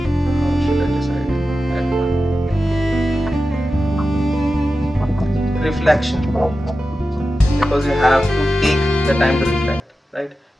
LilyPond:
<<
  \new Staff \with { instrumentName = "Violin" } { \time 6/8 \key g \mixolydian \tempo 4. = 49 r2. | r2. | r2. | f'2. | }
  \new Staff \with { instrumentName = "Cello" } { \time 6/8 \key g \mixolydian d'4. c'4 r8 | e'4 d'16 c'16 d'4. | b2~ b8 r8 | d'8 a'8 g'4 f'4 | }
  \new Staff \with { instrumentName = "Steel-string acoustic guitar" } { \time 6/8 \key g \mixolydian << { r8 f'16 a'16 a'16 f'8. f'16 a'8. | r8 b16 d'16 d'16 b8. b16 b'16 d'16 b16 | r8 b16 b'16 f'16 b8. b16 b'16 f'16 b16 | r8 f'8 f'4 bes8 bes8 | } \\ { f16 c'4~ c'16 f16 c'8. e16 f16 | g,16 g4~ g16 g,16 g4~ g16 | g,16 g4~ g16 g,16 g4~ g16 | g,4. d4. | } >> }
  \new Staff \with { instrumentName = "Fretless electric bass" } { \clef bass \time 6/8 \key g \mixolydian f,,4 c,8 c,4 f,,8 | g,,4 d,8 d,4 d,8 | g,,4 d,8 d,4 d,8 | g,,4 g,,8 d,4 d,8 | }
  \new DrumStaff \with { instrumentName = "Drums" } \drummode { \time 6/8 r4. r4. | r4. r4. | r4. r4. | <cymc bd>8 hh8 hh8 <hh ss>8 hh8 hh8 | }
>>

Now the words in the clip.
So how should I decide that one main goal? Reflection, because you have to take the time to reflect, right?